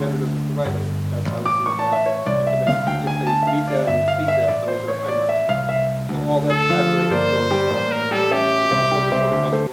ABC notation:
X:1
M:4/4
L:1/8
Q:1/4=149
K:Gdor
V:1 name="Grand piano"
z6 z d' | (3^c' a e ^c d e f g ^g | a [ef] d e f e d c | ^c d e f e z3 |
z [F,Ff]2 [B,Bd]2 [G,Gg] [B,Bd]2 | [G,Gg] [^C^ce]2 [=C=ce] [G,Gg] [Cce]2 [A,Ac] |]
V:2 name="Trumpet"
z8 | z8 | z8 | z8 |
A3 c4 B | A G6 z |]
V:3 name="Picked electric bass" clef=bass
D,,3 G,,,3 A,,,2- | A,,,3 C,,2 C,, D,,2- | D,,3 G,,,3 A,,,2- | A,,,3 C,,3 D,,2- |
D,,3 G,,,3 A,,,2- | A,,,3 C,,2 C,, D,,2 |]